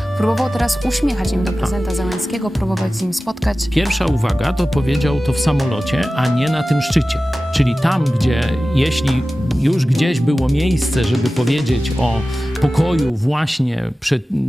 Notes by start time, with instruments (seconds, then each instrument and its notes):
Already playing: 808-style bass G2, fm electric piano F3 G3 A3 B3 F4, alto saxophone D5
0.38 alto saxophone D5, clap, closed hi-hat
0.60 808-style bass G1, kick, closed hi-hat
0.81 alto saxophone B4, closed hi-hat
0.96 closed hi-hat
1.04 alto saxophone A4
1.10 closed hi-hat
1.24 808-style bass A1, fm electric piano G3 A3 C4 E4, closed hi-hat
1.28 fm electric piano F4
1.47 cross-stick, closed hi-hat
1.90 closed hi-hat
2.12 clap, closed hi-hat
2.33 closed hi-hat
2.55 808-style bass A2, kick, closed hi-hat
2.77 clap, closed hi-hat
2.99 closed hi-hat
3.21 closed hi-hat
3.42 808-style bass A1, kick, closed hi-hat
3.86 fm electric piano A5, clap, closed hi-hat
4.08 808-style bass A2, fm electric piano F5, kick, closed hi-hat
4.29 808-style bass A1, fm electric piano D5, kick, closed hi-hat
4.44 closed hi-hat
4.58 closed hi-hat
4.72 808-style bass C2, fm electric piano E3 G3 B3 C4, alto saxophone B4, kick, closed hi-hat
4.76 fm electric piano G4
4.95 cross-stick, closed hi-hat
5.38 closed hi-hat
5.60 808-style bass G2, alto saxophone D5, clap, closed hi-hat
5.81 808-style bass C2, closed hi-hat
6.03 alto saxophone E5, closed hi-hat
6.25 clap, closed hi-hat
6.47 alto saxophone F5, closed hi-hat
6.68 closed hi-hat
6.90 808-style bass C2, alto saxophone E5, kick, closed hi-hat
7.34 808-style bass E2, alto saxophone E5, clap, closed hi-hat
7.55 808-style bass C3, kick, closed hi-hat
7.77 alto saxophone D5, closed hi-hat
7.92 closed hi-hat
8.00 alto saxophone C5
8.06 closed hi-hat
8.19 808-style bass D2, fm electric piano E3 A3 C4 D4, closed hi-hat
8.24 fm electric piano F#4
8.42 cross-stick, closed hi-hat
8.86 closed hi-hat
9.07 clap, closed hi-hat
9.29 closed hi-hat
9.51 808-style bass C3, kick, open hi-hat
9.73 closed hi-hat
9.94 fm electric piano E3 B3 C4 D4, closed hi-hat
9.98 fm electric piano G4
10.16 closed hi-hat
10.38 808-style bass C2, kick, closed hi-hat
10.49 closed hi-hat
10.60 closed hi-hat
10.71 closed hi-hat
10.82 snare, closed hi-hat
10.93 snare
11.04 808-style bass G2, snare, closed hi-hat
11.15 snare
11.26 snare, open hi-hat
11.36 snare
11.47 snare
11.58 snare
11.68 808-style bass C2, fm electric piano C3 G3 C4, kick, closed hi-hat, downlifter
11.72 fm electric piano G4
11.90 closed hi-hat
12.13 alto saxophone G4
12.34 closed hi-hat
12.55 alto saxophone A4, finger snap, closed hi-hat
12.77 closed hi-hat
12.99 alto saxophone B4, closed hi-hat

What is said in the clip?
próbował teraz uśmiechać im do prezydenta tak. Załęskiego, próbować z nim spotkać? Pierwsza uwaga to powiedział to w samolocie, a nie na tym szczycie. Czyli tam, gdzie jeśli już gdzieś było miejsce, żeby powiedzieć o pokoju, właśnie przy,